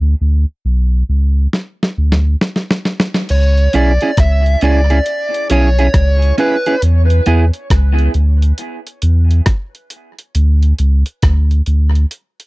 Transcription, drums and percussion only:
1.53 snare medium
1.83 snare medium
2.12 snare medium
2.41 snare medium
2.56 snare medium
2.71 snare medium
2.85 snare medium
3.00 snare medium
3.14 snare medium
3.29 closed hi-hat loud
3.29 crash medium
3.57 closed hi-hat soft
3.73 closed hi-hat medium
4.01 closed hi-hat medium
4.17 kick loud
4.17 cross-stick loud
4.17 closed hi-hat medium
4.46 closed hi-hat medium
4.61 closed hi-hat medium
4.90 closed hi-hat medium
5.06 closed hi-hat medium
5.34 closed hi-hat medium
5.50 closed hi-hat medium
5.79 closed hi-hat medium
5.94 kick loud
5.94 cross-stick loud
5.94 closed hi-hat medium
6.22 closed hi-hat medium
6.38 closed hi-hat medium
6.66 closed hi-hat medium
6.82 closed hi-hat loud
7.10 closed hi-hat medium
7.26 closed hi-hat medium
7.53 closed hi-hat medium
7.70 kick medium
7.70 cross-stick loud
7.70 closed hi-hat medium
7.99 closed hi-hat medium
8.14 closed hi-hat medium
8.42 closed hi-hat medium
8.58 closed hi-hat medium
8.87 closed hi-hat medium
9.02 closed hi-hat medium
9.31 closed hi-hat medium
9.46 kick loud
9.46 cross-stick loud
9.46 closed hi-hat loud
9.75 closed hi-hat medium
9.90 closed hi-hat medium
10.19 closed hi-hat medium
10.35 closed hi-hat loud
10.63 closed hi-hat soft
10.79 closed hi-hat medium
11.06 closed hi-hat medium
11.22 kick loud
11.22 cross-stick loud
11.22 closed hi-hat medium
11.51 closed hi-hat medium
11.66 closed hi-hat medium
11.95 closed hi-hat soft
12.11 closed hi-hat medium
12.40 closed hi-hat medium

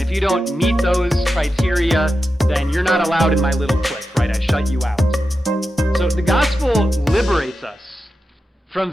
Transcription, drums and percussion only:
0.15 shaker medium
0.29 closed hi-hat medium
0.29 shaker medium
0.47 shaker medium
0.62 shaker medium
0.79 cross-stick medium
0.79 shaker medium
0.94 closed hi-hat medium
0.94 shaker medium
1.11 kick medium
1.11 shaker medium
1.26 cross-stick medium
1.26 clap medium
1.26 shaker medium
1.43 shaker medium
1.59 kick medium
1.59 closed hi-hat medium
1.59 shaker medium
1.76 shaker medium
1.91 kick loud
1.91 shaker medium
2.08 shaker medium
2.23 closed hi-hat medium
2.23 shaker medium
2.40 kick medium
2.40 shaker medium
2.56 cross-stick medium
2.56 shaker medium
2.73 shaker medium
2.87 cross-stick medium
2.87 closed hi-hat medium
2.87 shaker medium
3.05 shaker medium
3.20 shaker medium
3.37 shaker medium
3.52 closed hi-hat medium
3.52 shaker medium
3.69 kick medium
3.69 cross-stick loud
3.69 shaker medium
3.85 cross-stick medium
3.85 clap medium
3.85 shaker medium
4.02 shaker medium
4.17 kick medium
4.17 closed hi-hat medium
4.17 shaker medium
4.34 shaker medium
4.49 kick loud
4.49 shaker medium
4.66 shaker medium
4.81 closed hi-hat medium
4.81 shaker medium
4.99 kick medium
4.99 shaker medium
5.14 cross-stick medium
5.14 shaker medium
5.31 shaker medium
5.46 closed hi-hat medium
5.46 shaker medium
5.63 shaker medium
5.78 shaker medium
5.95 cross-stick medium
5.95 shaker medium
6.10 closed hi-hat medium
6.10 shaker medium
6.27 shaker medium
6.43 cross-stick medium
6.43 clap medium
6.43 shaker medium
6.60 shaker medium
6.75 closed hi-hat medium
6.75 shaker medium
6.92 shaker medium
7.07 kick loud
7.07 crash medium

